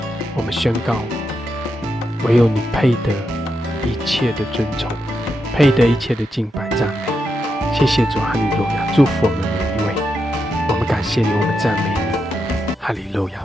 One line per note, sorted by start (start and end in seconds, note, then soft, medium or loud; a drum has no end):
0.00 0.32 A1 medium
0.00 0.55 E3 medium
0.00 0.55 G3 medium
0.00 0.55 C#4 medium
0.00 0.56 E4 medium
0.00 0.37 C#5 medium
0.20 high bongo medium
0.20 short guiro medium
0.20 claves medium
0.38 0.72 E2 loud
0.38 0.74 E4 medium
0.38 high bongo soft
0.38 short guiro medium
0.56 muted steel-string acoustic guitar stroke medium
0.56 high bongo medium
0.56 long guiro medium
0.74 0.91 E2 medium
0.74 0.91 G3 medium
0.74 0.92 C#4 medium
0.74 0.92 E4 medium
0.74 1.10 G4 medium
0.74 low bongo medium
0.92 1.77 D2 medium
0.92 1.10 E3 soft
0.92 1.10 G3 soft
0.92 1.10 C#4 medium
0.92 1.08 E4 medium
0.92 low bongo medium
0.92 short guiro medium
0.92 claves medium
1.10 1.29 G3 soft
1.10 1.28 C#4 medium
1.10 1.28 D4 medium
1.10 1.28 E4 medium
1.10 low bongo medium
1.10 short guiro medium
1.27 2.00 D3 medium
1.27 2.01 A3 medium
1.27 1.46 D4 medium
1.27 2.01 D4 medium
1.27 2.02 E4 medium
1.27 high bongo medium
1.27 long guiro medium
1.47 1.82 D5 medium
1.47 claves medium
1.65 high bongo medium
1.65 short guiro medium
1.82 2.33 A1 medium
1.82 2.19 A4 medium
1.82 short guiro medium
2.01 muted steel-string acoustic guitar stroke medium
2.01 high bongo medium
2.01 long guiro medium
2.19 2.36 A3 medium
2.19 2.37 D4 medium
2.19 2.37 E4 medium
2.19 2.55 D5 medium
2.19 claves medium
2.37 3.22 A1 medium
2.37 2.55 D3 soft
2.37 2.55 A3 medium
2.37 2.55 D4 soft
2.37 2.54 E4 medium
2.37 high bongo medium
2.37 low bongo medium
2.37 short guiro medium
2.55 2.73 A3 soft
2.55 2.73 D4 medium
2.55 2.73 E4 medium
2.55 2.91 E4 medium
2.55 short guiro medium
2.72 3.45 E3 medium
2.72 3.44 G3 medium
2.72 3.45 C#4 medium
2.72 3.46 E4 medium
2.72 high bongo medium
2.72 long guiro medium
2.72 claves medium
2.92 3.27 C#5 medium
3.10 high bongo medium
3.10 short guiro medium
3.10 claves medium
3.28 3.78 E2 medium
3.28 3.63 E4 medium
3.28 high bongo soft
3.28 short guiro medium
3.45 muted steel-string acoustic guitar stroke medium
3.45 high bongo medium
3.45 long guiro medium
3.63 3.80 G3 medium
3.63 3.81 C#4 medium
3.63 3.81 E4 medium
3.63 3.99 G4 medium
3.63 high bongo soft
3.81 4.67 D2 medium
3.81 3.99 E3 soft
3.81 3.99 G3 soft
3.81 3.99 C#4 medium
3.81 3.98 E4 medium
3.81 high bongo medium
3.81 low bongo medium
3.81 short guiro medium
3.81 claves medium
3.99 4.17 G3 medium
3.99 4.17 C#4 medium
3.99 4.17 D4 medium
3.99 4.17 E4 medium
3.99 high bongo soft
3.99 short guiro medium
4.16 4.88 D3 medium
4.16 4.89 A3 medium
4.16 4.36 D4 medium
4.16 4.89 D4 medium
4.16 4.90 E4 medium
4.16 high bongo medium
4.16 long guiro medium
4.36 4.71 D5 medium
4.36 claves medium
4.54 high bongo medium
4.54 short guiro medium
4.72 5.23 A1 loud
4.72 5.07 A4 medium
4.72 short guiro medium
4.89 muted steel-string acoustic guitar stroke medium
4.89 high bongo medium
4.89 long guiro medium
5.07 5.25 A3 medium
5.07 5.25 D4 medium
5.07 5.25 E4 medium
5.07 5.44 D5 medium
5.07 claves medium
5.25 5.60 A1 medium
5.25 5.43 D3 medium
5.25 5.44 A3 soft
5.25 5.43 D4 medium
5.25 5.42 E4 soft
5.25 high bongo medium
5.25 low bongo medium
5.25 short guiro medium
5.44 5.62 A3 medium
5.44 5.62 D4 medium
5.44 5.61 E4 medium
5.44 5.62 E4 medium
5.44 short guiro medium
5.62 5.76 A1 loud
5.62 5.74 A3 loud
5.62 5.74 C#4 loud
5.62 5.74 E4 medium
5.62 5.75 E4 medium
5.62 5.75 G4 loud
5.62 5.75 A4 medium
5.62 high bongo medium
5.62 long guiro loud
5.62 claves medium
5.80 5.94 A1 medium
5.80 5.93 A3 medium
5.80 5.93 C#4 loud
5.80 5.93 E4 medium
5.80 5.93 G4 medium
5.80 5.93 A4 medium
5.80 high bongo medium
5.80 long guiro medium
5.80 claves medium
6.54 7.04 G3 medium
6.54 7.09 E5 loud
6.71 6.85 A1 medium
6.71 6.83 A3 loud
6.71 6.83 C#4 loud
6.71 6.83 E4 medium
6.71 6.83 G4 medium
6.71 6.83 A4 medium
6.71 high bongo loud
6.71 long guiro medium
6.71 claves medium
7.07 7.41 D3 medium
7.07 7.42 A3 medium
7.07 7.43 D4 medium
7.07 7.24 D4 medium
7.07 7.43 E4 medium
7.07 7.28 A5 loud
7.07 cowbell loud
7.07 long guiro medium
7.25 7.61 D4 medium
7.25 7.64 G5 loud
7.25 claves medium
7.42 7.78 D3 medium
7.42 7.78 A3 medium
7.42 7.78 D4 medium
7.42 7.79 E4 medium
7.42 7.79 D5 medium
7.42 cowbell medium
7.42 short guiro medium
7.61 8.12 A1 loud
7.61 8.34 D4 medium
7.61 8.37 A5 loud
7.61 short guiro medium
7.79 7.98 D4 medium
7.79 muted steel-string acoustic guitar stroke medium
7.79 cowbell loud
7.79 long guiro medium
7.98 8.33 A4 medium
7.98 claves medium
8.15 9.00 A1 medium
8.15 8.33 D3 medium
8.15 8.33 A3 medium
8.15 8.33 D4 medium
8.15 8.31 E4 medium
8.15 cowbell medium
8.15 short guiro medium
8.32 8.51 A3 medium
8.32 9.07 C#4 medium
8.32 8.51 D4 medium
8.32 8.51 E4 medium
8.32 8.69 G4 medium
8.32 9.08 G5 loud
8.32 short guiro medium
8.50 8.86 E3 medium
8.50 8.87 G3 medium
8.50 8.87 C#4 medium
8.50 8.88 E4 medium
8.50 cowbell loud
8.50 long guiro medium
8.50 claves medium
8.70 9.05 E4 medium
8.87 9.22 E3 medium
8.87 9.23 G3 medium
8.87 9.23 C#4 medium
8.87 9.23 E4 medium
8.87 cowbell medium
8.87 short guiro medium
8.87 claves medium
9.06 9.57 E2 loud
9.06 9.42 G3 medium
9.06 9.24 C#4 medium
9.06 9.43 E5 loud
9.06 cowbell medium
9.06 short guiro medium
9.24 9.42 E4 medium
9.24 muted steel-string acoustic guitar stroke medium
9.24 cowbell loud
9.24 long guiro medium
9.43 9.93 G3 medium
9.43 9.78 C#4 medium
9.43 9.93 E5 medium
9.60 10.45 D2 medium
9.60 9.78 E3 medium
9.60 9.78 G3 medium
9.60 9.78 C#4 medium
9.60 9.77 E4 medium
9.60 cowbell medium
9.60 short guiro medium
9.60 claves medium
9.79 9.97 G3 medium
9.79 9.96 C#4 medium
9.79 9.96 E4 medium
9.79 9.96 A4 medium
9.79 cowbell medium
9.79 short guiro medium
9.96 10.32 D3 medium
9.96 10.32 A3 medium
9.96 10.32 D4 medium
9.96 10.14 D4 medium
9.96 10.32 D4 medium
9.96 10.33 E4 medium
9.96 10.18 A5 loud
9.96 cowbell loud
9.96 long guiro medium
10.15 10.51 D4 medium
10.15 10.52 G5 loud
10.15 claves medium
10.33 10.68 D3 medium
10.33 10.68 A3 medium
10.33 10.69 D4 medium
10.33 10.69 E4 medium
10.33 10.68 D5 medium
10.33 cowbell medium
10.33 short guiro medium
10.51 11.01 E2 loud
10.51 10.94 D4 medium
10.51 10.94 A5 loud
10.51 short guiro medium
10.69 10.87 D4 medium
10.69 muted steel-string acoustic guitar stroke medium
10.69 cowbell loud
10.69 long guiro medium
10.88 11.23 A4 medium
10.88 claves medium
11.05 11.90 A1 medium
11.05 11.22 D3 soft
11.05 11.23 A3 medium
11.05 11.23 D4 medium
11.05 11.22 E4 medium
11.05 cowbell medium
11.05 short guiro medium
11.23 11.42 A3 medium
11.23 11.92 C#4 medium
11.23 11.41 D4 medium
11.23 11.41 E4 medium
11.23 11.59 G4 medium
11.23 11.98 A5 loud
11.23 short guiro medium
11.41 11.76 E3 medium
11.41 11.77 G3 medium
11.41 11.77 C#4 medium
11.41 11.78 E4 medium
11.41 cowbell medium
11.41 long guiro medium
11.41 claves medium
11.60 11.95 E4 medium
11.77 12.13 E3 medium
11.77 12.13 G3 medium
11.77 12.13 C#4 medium
11.77 12.14 E4 medium
11.77 cowbell medium
11.77 short guiro medium
11.77 claves medium
11.95 12.46 E2 loud
11.95 12.13 C#4 medium
11.95 12.33 C#4 medium
11.95 12.32 G5 loud
11.95 cowbell medium
11.95 short guiro medium
12.14 12.31 E4 medium
12.14 muted steel-string acoustic guitar stroke medium
12.14 cowbell loud
12.14 high bongo medium
12.14 long guiro medium
12.31 12.75 G3 medium
12.31 12.67 C#4 medium
12.31 12.75 E5 loud
12.31 low bongo medium
12.48 12.75 D2 medium
12.48 12.66 E3 medium
12.48 12.67 G3 medium
12.48 12.67 C#4 medium
12.48 12.66 E4 medium
12.48 cowbell medium
12.48 low bongo medium
12.48 short guiro medium
12.48 claves medium
12.67 12.75 G3 medium
12.67 12.75 C#4 medium
12.67 12.75 E4 medium
12.67 12.75 A4 medium
12.67 cowbell medium
12.67 low bongo medium
12.67 short guiro medium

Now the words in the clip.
我们宣告：唯有你配得一切的尊崇，配得一切的敬拜赞美。谢谢主，哈利路亚！祝福我们每一位，我们感谢你，我们赞美你，哈利路亚！